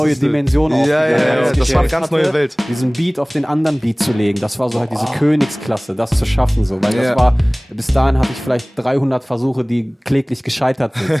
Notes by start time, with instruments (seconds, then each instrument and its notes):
0.47 kick, closed hi-hat
0.84 closed hi-hat
1.18 snare, closed hi-hat
1.54 kick, closed hi-hat
1.75 kick
1.89 closed hi-hat
2.24 closed hi-hat
2.59 snare, closed hi-hat
2.95 closed hi-hat
3.30 closed hi-hat
3.66 closed hi-hat
4.01 snare, closed hi-hat
4.36 closed hi-hat
4.71 closed hi-hat
5.07 closed hi-hat
5.41 snare, closed hi-hat
5.77 closed hi-hat
6.12 fingered electric bass G#1, kick, closed hi-hat
6.49 closed hi-hat
6.83 snare, closed hi-hat
7.18 fingered electric bass A#1, kick, closed hi-hat
7.40 kick
7.54 closed hi-hat
7.89 fingered electric bass C2, closed hi-hat
8.23 snare, closed hi-hat
8.59 closed hi-hat